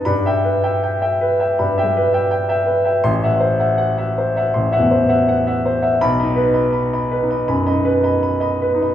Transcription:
<<
  \new Staff \with { instrumentName = "Grand piano" } { \time 4/4 \key e \minor \tempo 4 = 81 << { b''8 r2. r8 | c'''8 r2. r8 | b''8 r2. r8 | } \\ { r16 <e'' g''>16 b'16 <e'' g''>16 g''16 <e'' g''>16 b'16 <e'' g''>16 b''16 <e'' g''>16 b'16 <e'' g''>16 g''16 <e'' g''>16 b'16 <e'' g''>16 | r16 <e'' fis''>16 c''16 <e'' fis''>16 fis''16 <e'' fis''>16 c''16 <e'' fis''>16 c'''16 <e'' fis''>16 c''16 <e'' fis''>16 fis''16 <e'' fis''>16 c''16 <e'' fis''>16 | r16 <dis'' b''>16 b'16 <dis'' b''>16 b''16 <dis'' b''>16 b'16 <dis'' b''>16 b''16 <dis'' b''>16 b'16 <dis'' b''>16 b''16 <dis'' b''>16 b'16 <dis'' b''>16 | } >> }
  \new Staff \with { instrumentName = "Grand piano" } { \clef bass \time 4/4 \key e \minor g,2 \tuplet 3/2 { g,8 g4 } r4 | a,,2 \tuplet 3/2 { a,,8 e,4 } r4 | \tuplet 3/2 { b,,8 dis'4 r4 dis'8 fis,8 dis'4 r4 dis'8 } | }
>>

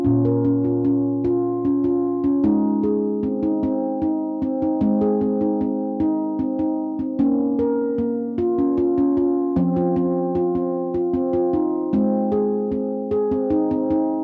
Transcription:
<<
  \new Staff \with { instrumentName = "Handpan" } { \time 6/8 \key bes \minor \tempo 4. = 51 des'16 bes'16 des'16 f'16 des'8 f'8 des'16 f'8 des'16 | ees'8 aes'8 c'16 ees'16 c'8 ees'8 c'16 ees'16 | c'16 aes'16 c'16 ees'16 c'8 ees'8 c'16 ees'8 c'16 | des'8 bes'8 bes8 f'16 des'16 f'16 des'16 f'8 |
c'16 f'16 c'8 f'16 c'8 f'16 c'16 f'16 ees'8 | c'8 aes'8 c'8 aes'16 c'16 ees'16 c'16 ees'8 | }
  \new Staff \with { instrumentName = "Handpan" } { \clef bass \time 6/8 \key bes \minor bes,2. | aes2. | aes2. | bes2. |
f2. | aes2. | }
>>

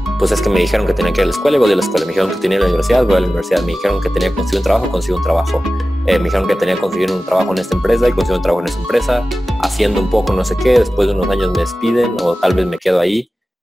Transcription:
<<
  \new Staff \with { instrumentName = "Synth bell" } { \time 4/4 \key e \mixolydian \tempo 4 = 94 cis'''8 r16 b''16 r8 cis'''16 e'''16 cis'''16 r8 b''16 e'''8. r16 | d'''8 r16 b''16 r8 cis'''16 d'''16 cis'''16 r8 b''16 r8 b''16 r16 | cis'''8 r16 cis'''16 r8 e'''16 e'''16 cis'''16 r8 cis'''16 e'''8. r16 | cis'''8 r16 a''16 r8 b''16 cis'''16 b''16 r8 a''16 r8 b''16 r16 |
cis'''8 r16 b''16 r8 cis'''16 e'''16 cis'''16 r8 b''16 e'''8. r16 | }
  \new Staff \with { instrumentName = "Nylon-string guitar" } { \time 4/4 \key e \mixolydian gis8 fis'8 gis'8 e''8 b8 gis'8 fis'8 gis'8 | gis8 d'8 gis'8 b'8 d'8 gis'8 d'8 gis'8 | cis8 cis'8 e'8 gis'8 gis8 e'8 cis'8 e'8 | fis8 cis'8 fis'8 a'8 cis'8 fis'8 cis'8 fis'8 |
gis8 fis'8 gis'8 e''8 b8 gis'8 fis'8 gis'8 | }
  \new Staff \with { instrumentName = "Synth stab" } { \time 4/4 \key e \mixolydian r8 <e' fis'>16 <gis b e' fis'>16 r8 <gis b e' gis'>16 r8. <e' fis'>16 <gis b e' fis'>16 r8 <gis b e' gis'>16 r16 | r8 <d' gis'>16 <gis b d' gis'>16 r8 <gis b d' gis'>16 r8. <d' gis'>16 <gis b d' gis'>16 r8 <gis b d' gis'>16 r16 | r8 <e' gis'>16 <gis cis' e' gis'>16 r8 <gis cis' e' gis'>16 r8. <e' gis'>16 <gis cis' e' gis'>16 r8 <gis cis' e' gis'>16 r16 | r8 <fis' a'>16 <a cis' fis' a'>16 r8 <a cis' fis' a'>16 r8. <fis' a'>16 <a cis' fis' b'>16 r8 <a cis' fis' a'>16 r16 |
r8 <e' fis'>16 <gis b e' fis'>16 r8 <gis b e' fis'>16 r8. <e' fis'>16 <gis b e' fis'>16 r8 <gis b e' fis'>16 r16 | }
  \new Staff \with { instrumentName = "Sub bass" } { \clef bass \time 4/4 \key e \mixolydian gis,,8. gis,,8. fis,,8 r2 | gis,,4~ gis,,16 r16 a,,16 r16 gis,,8. b,,8. gis,,8 | cis,8. cis,8. b,,8 r2 | fis,,4~ fis,,16 r16 gis,,16 r16 fis,,8. a,,8. fis,,8 |
gis,,8. gis,,8. fis,,8 r2 | }
  \new DrumStaff \with { instrumentName = "Drums" } \drummode { \time 4/4 r4 r4 r4 sn4 | r4 r8 sn8 r8 sn8 sn4 | r4 ss4 r4 <ss sn>8. sn16 | bd8. bd16 r8 sn8 r8 sn16 bd16 sn4 |
bd8. bd16 r4 bd4 sn8 bd8 | }
>>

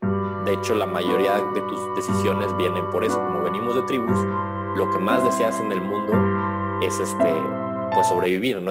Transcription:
<<
  \new Staff \with { instrumentName = "Flute section" } { \time 6/8 \key g \major \tempo 4. = 58 b''2.~ | b''2. | c'''2.~ | c'''2~ c'''8 r8 | }
  \new Staff \with { instrumentName = "Cor anglais" } { \time 6/8 \key g \major d''2.~ | d''2. | c''2.~ | c''2~ c''8 r8 | }
  \new Staff \with { instrumentName = "Clarinet" } { \time 6/8 \key g \major fis'2.~ | fis'2. | e'2.~ | e'2~ e'8 r8 | }
  \new Staff \with { instrumentName = "Grand piano" } { \time 6/8 \key g \major << { r2. | r2. | r2. | r4. e''4 a''8 | } \\ { g,4. <d' fis' b'>4. | g,4. <d' fis' b'>4. | g,4. <c' e' c''>4. | g,4. <c' e' c''>4. | } >> }
>>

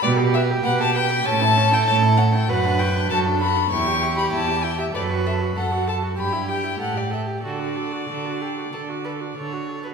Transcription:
<<
  \new Staff \with { instrumentName = "Violin" } { \time 4/4 \key d \major \tempo 4 = 98 d''8 e''8 fis''16 a''16 g''8 a''8. g''16 a''8 fis''16 g''16 | fis''8 g''8 a''8 b''8 cis'''8. b''16 a''8 g''16 e''16 | d''8 e''8 fis''8 a''8 b''8 g''8 fis''16 d''16 e''8 | d''2. r4 | }
  \new Staff \with { instrumentName = "Violin" } { \time 4/4 \key d \major g'2 a'2 | b'4 a'4 g'2 | b'4 a'4 g'2 | fis'4 fis'8 g'8 a'8 b'8 cis''8. b'16 | }
  \new Staff \with { instrumentName = "Viola" } { \time 4/4 \key d \major b'16 g'16 b'16 g'16 b'16 g'16 b'16 g'16 cis'16 e'16 cis'16 e'16 cis'16 e'16 cis'16 e'16 | fis'16 d'16 fis'16 d'16 fis'16 d'16 fis'16 d'16 e'16 g'16 e'16 g'16 e'16 g'16 e'16 g'16 | a'16 fis'16 a'16 fis'16 a'16 fis'16 a'16 fis'16 g'16 e'16 g'16 e'16 a'16 g'16 a'16 g'16 | a'16 fis'16 a'16 fis'16 a'16 fis'16 a'16 fis'16 a'16 fis'16 a'16 fis'16 a'16 fis'16 a'16 fis'16 | }
  \new Staff \with { instrumentName = "Cello" } { \clef bass \time 4/4 \key d \major b,4 b,4 a,4 a,4 | fis,4 fis,4 e,4 e,4 | fis,4 fis,4 g,4 a,4 | d4 d4 d4 d4 | }
>>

